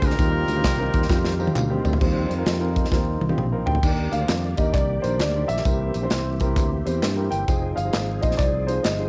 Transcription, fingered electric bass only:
0, 0, Header, 1, 2, 480
1, 0, Start_track
1, 0, Key_signature, -3, "major"
1, 0, Tempo, 455581
1, 199, Time_signature, 4, 2, 24, 8
1, 9572, End_track
2, 0, Start_track
2, 0, Title_t, "Fingered electric bass"
2, 0, Program_c, 0, 33
2, 23, Note_on_c, 0, 38, 91
2, 171, Note_off_c, 0, 38, 0
2, 200, Note_on_c, 0, 39, 100
2, 460, Note_off_c, 0, 39, 0
2, 507, Note_on_c, 0, 38, 88
2, 653, Note_off_c, 0, 38, 0
2, 676, Note_on_c, 0, 36, 86
2, 937, Note_off_c, 0, 36, 0
2, 990, Note_on_c, 0, 39, 90
2, 1134, Note_off_c, 0, 39, 0
2, 1155, Note_on_c, 0, 41, 97
2, 1564, Note_off_c, 0, 41, 0
2, 1636, Note_on_c, 0, 38, 85
2, 1897, Note_off_c, 0, 38, 0
2, 1943, Note_on_c, 0, 38, 79
2, 2091, Note_off_c, 0, 38, 0
2, 2120, Note_on_c, 0, 39, 99
2, 2380, Note_off_c, 0, 39, 0
2, 2422, Note_on_c, 0, 41, 81
2, 2570, Note_off_c, 0, 41, 0
2, 2596, Note_on_c, 0, 41, 84
2, 3005, Note_off_c, 0, 41, 0
2, 3072, Note_on_c, 0, 39, 86
2, 3335, Note_off_c, 0, 39, 0
2, 3386, Note_on_c, 0, 36, 78
2, 3532, Note_off_c, 0, 36, 0
2, 3558, Note_on_c, 0, 34, 79
2, 3819, Note_off_c, 0, 34, 0
2, 3862, Note_on_c, 0, 38, 80
2, 4010, Note_off_c, 0, 38, 0
2, 4035, Note_on_c, 0, 39, 97
2, 4297, Note_off_c, 0, 39, 0
2, 4343, Note_on_c, 0, 38, 79
2, 4491, Note_off_c, 0, 38, 0
2, 4518, Note_on_c, 0, 41, 88
2, 4779, Note_off_c, 0, 41, 0
2, 4829, Note_on_c, 0, 39, 84
2, 4975, Note_off_c, 0, 39, 0
2, 4993, Note_on_c, 0, 36, 87
2, 5257, Note_off_c, 0, 36, 0
2, 5311, Note_on_c, 0, 34, 88
2, 5482, Note_off_c, 0, 34, 0
2, 5482, Note_on_c, 0, 38, 83
2, 5742, Note_off_c, 0, 38, 0
2, 5788, Note_on_c, 0, 34, 87
2, 5935, Note_off_c, 0, 34, 0
2, 5955, Note_on_c, 0, 36, 86
2, 6218, Note_off_c, 0, 36, 0
2, 6274, Note_on_c, 0, 34, 91
2, 6418, Note_off_c, 0, 34, 0
2, 6449, Note_on_c, 0, 36, 88
2, 6915, Note_off_c, 0, 36, 0
2, 6915, Note_on_c, 0, 38, 92
2, 7179, Note_off_c, 0, 38, 0
2, 7233, Note_on_c, 0, 40, 83
2, 7378, Note_off_c, 0, 40, 0
2, 7408, Note_on_c, 0, 43, 79
2, 7666, Note_off_c, 0, 43, 0
2, 7712, Note_on_c, 0, 31, 77
2, 7858, Note_off_c, 0, 31, 0
2, 7883, Note_on_c, 0, 29, 92
2, 8143, Note_off_c, 0, 29, 0
2, 8191, Note_on_c, 0, 31, 77
2, 8337, Note_off_c, 0, 31, 0
2, 8369, Note_on_c, 0, 32, 82
2, 8627, Note_off_c, 0, 32, 0
2, 8674, Note_on_c, 0, 34, 85
2, 8819, Note_off_c, 0, 34, 0
2, 8840, Note_on_c, 0, 36, 80
2, 9249, Note_off_c, 0, 36, 0
2, 9324, Note_on_c, 0, 31, 93
2, 9572, Note_off_c, 0, 31, 0
2, 9572, End_track
0, 0, End_of_file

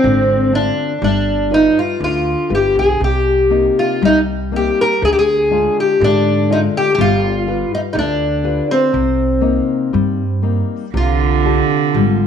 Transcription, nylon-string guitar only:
0, 0, Header, 1, 2, 480
1, 0, Start_track
1, 0, Key_signature, -3, "minor"
1, 0, Tempo, 983607
1, 498, Time_signature, 2, 2, 24, 8
1, 981, Tempo, 1006711
1, 2421, Tempo, 977199
1, 4341, Tempo, 1005025
1, 5931, End_track
2, 0, Start_track
2, 0, Title_t, "Nylon-string guitar"
2, 0, Program_c, 0, 24
2, 0, Note_on_c, 0, 60, 47
2, 0, Note_on_c, 0, 62, 42
2, 0, Note_on_c, 0, 65, 55
2, 18, Note_on_c, 0, 50, 62
2, 166, Note_off_c, 0, 60, 0
2, 166, Note_off_c, 0, 62, 0
2, 169, Note_off_c, 0, 65, 0
2, 256, Note_on_c, 0, 60, 42
2, 258, Note_on_c, 0, 62, 38
2, 259, Note_on_c, 0, 65, 48
2, 448, Note_off_c, 0, 60, 0
2, 448, Note_off_c, 0, 62, 0
2, 450, Note_off_c, 0, 65, 0
2, 482, Note_off_c, 0, 50, 0
2, 496, Note_on_c, 0, 55, 59
2, 736, Note_on_c, 0, 65, 42
2, 739, Note_on_c, 0, 67, 37
2, 741, Note_on_c, 0, 71, 48
2, 965, Note_off_c, 0, 55, 0
2, 977, Note_on_c, 0, 50, 56
2, 1123, Note_off_c, 0, 65, 0
2, 1123, Note_off_c, 0, 67, 0
2, 1124, Note_off_c, 0, 71, 0
2, 1212, Note_on_c, 0, 65, 41
2, 1214, Note_on_c, 0, 67, 38
2, 1214, Note_on_c, 0, 71, 42
2, 1406, Note_off_c, 0, 65, 0
2, 1407, Note_off_c, 0, 67, 0
2, 1407, Note_off_c, 0, 71, 0
2, 1442, Note_off_c, 0, 50, 0
2, 1455, Note_on_c, 0, 48, 56
2, 1691, Note_on_c, 0, 58, 42
2, 1694, Note_on_c, 0, 60, 37
2, 1698, Note_on_c, 0, 63, 49
2, 1926, Note_off_c, 0, 48, 0
2, 1937, Note_on_c, 0, 55, 61
2, 2082, Note_off_c, 0, 58, 0
2, 2083, Note_off_c, 0, 60, 0
2, 2086, Note_off_c, 0, 63, 0
2, 2175, Note_on_c, 0, 58, 44
2, 2179, Note_on_c, 0, 60, 41
2, 2182, Note_on_c, 0, 63, 48
2, 2368, Note_off_c, 0, 58, 0
2, 2370, Note_off_c, 0, 60, 0
2, 2371, Note_off_c, 0, 63, 0
2, 2402, Note_off_c, 0, 55, 0
2, 2412, Note_on_c, 0, 50, 58
2, 2655, Note_on_c, 0, 56, 45
2, 2658, Note_on_c, 0, 62, 43
2, 2660, Note_on_c, 0, 65, 53
2, 2885, Note_off_c, 0, 50, 0
2, 2898, Note_on_c, 0, 50, 67
2, 3045, Note_off_c, 0, 56, 0
2, 3046, Note_off_c, 0, 62, 0
2, 3046, Note_off_c, 0, 65, 0
2, 3142, Note_on_c, 0, 56, 46
2, 3145, Note_on_c, 0, 62, 43
2, 3146, Note_on_c, 0, 65, 50
2, 3334, Note_off_c, 0, 56, 0
2, 3335, Note_off_c, 0, 65, 0
2, 3336, Note_off_c, 0, 62, 0
2, 3366, Note_off_c, 0, 50, 0
2, 3380, Note_on_c, 0, 55, 67
2, 3619, Note_on_c, 0, 65, 49
2, 3623, Note_on_c, 0, 67, 45
2, 3625, Note_on_c, 0, 71, 54
2, 3842, Note_off_c, 0, 55, 0
2, 3855, Note_on_c, 0, 50, 61
2, 4001, Note_off_c, 0, 65, 0
2, 4003, Note_off_c, 0, 67, 0
2, 4004, Note_off_c, 0, 71, 0
2, 4095, Note_on_c, 0, 65, 43
2, 4097, Note_on_c, 0, 67, 39
2, 4099, Note_on_c, 0, 71, 49
2, 4289, Note_off_c, 0, 65, 0
2, 4290, Note_off_c, 0, 67, 0
2, 4290, Note_off_c, 0, 71, 0
2, 4323, Note_off_c, 0, 50, 0
2, 4336, Note_on_c, 0, 48, 56
2, 4566, Note_on_c, 0, 58, 43
2, 4569, Note_on_c, 0, 60, 40
2, 4571, Note_on_c, 0, 63, 50
2, 4798, Note_off_c, 0, 48, 0
2, 4814, Note_on_c, 0, 55, 54
2, 4953, Note_off_c, 0, 58, 0
2, 4955, Note_off_c, 0, 60, 0
2, 4956, Note_off_c, 0, 63, 0
2, 5051, Note_on_c, 0, 58, 37
2, 5053, Note_on_c, 0, 60, 35
2, 5055, Note_on_c, 0, 63, 39
2, 5246, Note_off_c, 0, 58, 0
2, 5247, Note_off_c, 0, 60, 0
2, 5248, Note_off_c, 0, 63, 0
2, 5282, Note_off_c, 0, 55, 0
2, 5296, Note_on_c, 0, 48, 60
2, 5541, Note_on_c, 0, 60, 42
2, 5544, Note_on_c, 0, 62, 44
2, 5545, Note_on_c, 0, 67, 47
2, 5764, Note_off_c, 0, 48, 0
2, 5781, Note_on_c, 0, 55, 61
2, 5923, Note_off_c, 0, 60, 0
2, 5924, Note_off_c, 0, 62, 0
2, 5925, Note_off_c, 0, 67, 0
2, 5931, Note_off_c, 0, 55, 0
2, 5931, End_track
0, 0, End_of_file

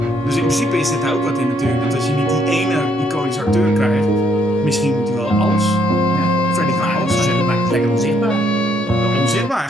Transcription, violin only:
0, 0, Header, 1, 2, 480
1, 0, Start_track
1, 0, Key_signature, -5, "minor"
1, 0, Tempo, 611621
1, 1291, Time_signature, 3, 2, 24, 8
1, 4162, Tempo, 596421
1, 7546, End_track
2, 0, Start_track
2, 0, Title_t, "Violin"
2, 0, Program_c, 0, 40
2, 0, Note_on_c, 0, 65, 40
2, 1258, Note_off_c, 0, 65, 0
2, 1301, Note_on_c, 0, 66, 47
2, 2700, Note_off_c, 0, 66, 0
2, 2721, Note_on_c, 0, 70, 49
2, 4131, Note_off_c, 0, 70, 0
2, 4158, Note_on_c, 0, 72, 54
2, 5571, Note_off_c, 0, 72, 0
2, 5597, Note_on_c, 0, 73, 55
2, 5856, Note_on_c, 0, 72, 54
2, 5868, Note_off_c, 0, 73, 0
2, 6095, Note_on_c, 0, 70, 54
2, 6107, Note_off_c, 0, 72, 0
2, 6574, Note_on_c, 0, 73, 50
2, 6586, Note_off_c, 0, 70, 0
2, 7047, Note_off_c, 0, 73, 0
2, 7054, Note_on_c, 0, 73, 50
2, 7519, Note_off_c, 0, 73, 0
2, 7546, End_track
0, 0, End_of_file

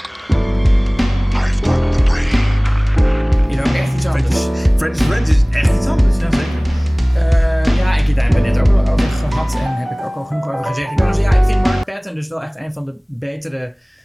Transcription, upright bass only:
0, 0, Header, 1, 2, 480
1, 0, Start_track
1, 0, Key_signature, 1, "major"
1, 0, Tempo, 666667
1, 230, Time_signature, 4, 2, 24, 8
1, 8520, End_track
2, 0, Start_track
2, 0, Title_t, "Upright bass"
2, 0, Program_c, 0, 32
2, 230, Note_on_c, 0, 31, 95
2, 686, Note_off_c, 0, 31, 0
2, 710, Note_on_c, 0, 30, 74
2, 1166, Note_off_c, 0, 30, 0
2, 1184, Note_on_c, 0, 28, 92
2, 1643, Note_off_c, 0, 28, 0
2, 1669, Note_on_c, 0, 32, 82
2, 2126, Note_off_c, 0, 32, 0
2, 2148, Note_on_c, 0, 33, 93
2, 2605, Note_off_c, 0, 33, 0
2, 2629, Note_on_c, 0, 36, 84
2, 3109, Note_off_c, 0, 36, 0
2, 3109, Note_on_c, 0, 38, 90
2, 3566, Note_off_c, 0, 38, 0
2, 3589, Note_on_c, 0, 33, 75
2, 4046, Note_off_c, 0, 33, 0
2, 4070, Note_on_c, 0, 31, 92
2, 4526, Note_off_c, 0, 31, 0
2, 4555, Note_on_c, 0, 38, 90
2, 5009, Note_off_c, 0, 38, 0
2, 5029, Note_on_c, 0, 35, 75
2, 5486, Note_off_c, 0, 35, 0
2, 5511, Note_on_c, 0, 31, 77
2, 5967, Note_off_c, 0, 31, 0
2, 5990, Note_on_c, 0, 31, 94
2, 6446, Note_off_c, 0, 31, 0
2, 6468, Note_on_c, 0, 33, 82
2, 6925, Note_off_c, 0, 33, 0
2, 7909, Note_on_c, 0, 31, 100
2, 8366, Note_off_c, 0, 31, 0
2, 8394, Note_on_c, 0, 30, 83
2, 8520, Note_off_c, 0, 30, 0
2, 8520, End_track
0, 0, End_of_file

